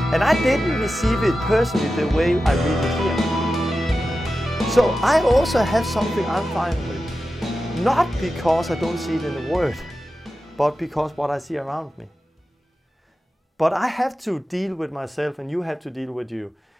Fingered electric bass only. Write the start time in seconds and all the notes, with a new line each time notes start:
Already playing: B1
1.04 B1
1.75 F#2
2.10 E2
2.46 E1
3.18 E2
4.24 E1
4.59 A#1
5.31 E1
6.01 E2
7.07 E1
7.42 A#1
8.13 E1
8.85 E2
9.91 E1
10.25 A#1
10.96 E1
11.68 E2
12.73 E1
13.08 E2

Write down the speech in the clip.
And I didn't receive it personally the way I read it here. So I also have something I'm fighting with. Not because I don't see it in the Word, but because what I see around me. But I have to deal with myself and you have to deal with you.